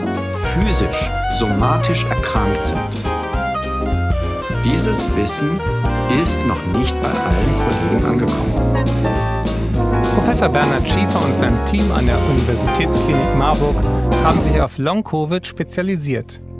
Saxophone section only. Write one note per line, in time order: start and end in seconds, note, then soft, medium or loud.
0.06 0.16 F#4 medium
0.17 0.33 C#5 medium
0.35 0.45 G#4 medium
0.45 0.53 A#4 medium
0.66 0.91 C#5 medium
0.93 1.02 D#5 medium
1.06 1.22 F5 medium
1.24 1.51 F#5 loud
1.52 1.61 F5 medium
1.62 1.78 D#5 medium
1.81 2.08 C#5 medium
2.09 2.37 C5 medium
2.37 2.65 A#4 medium
3.05 3.22 G#4 medium
3.23 3.33 G4 medium
3.34 3.52 F5 medium
3.55 3.80 D#5 medium
3.86 4.10 F5 medium
4.13 4.40 D5 medium
4.42 4.51 C5 medium
4.54 4.81 A#4 medium
4.84 4.98 A#4 medium
5.00 5.28 F4 medium
5.29 5.55 G4 medium
5.59 5.86 A#4 medium
5.89 6.16 C5 medium
6.18 6.27 D5 medium
6.28 6.53 C5 medium
6.56 6.73 A#4 medium
6.74 6.83 G4 medium
6.86 7.31 F#4 medium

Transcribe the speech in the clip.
physisch, somatisch erkrankt sind, dieses Wissen ist noch nicht bei allen Kollegen angekommen. Professor Bernhard Schiefer und sein Team an der Universitätsklinik Marburg haben sich auf Long-Covid spezialisiert.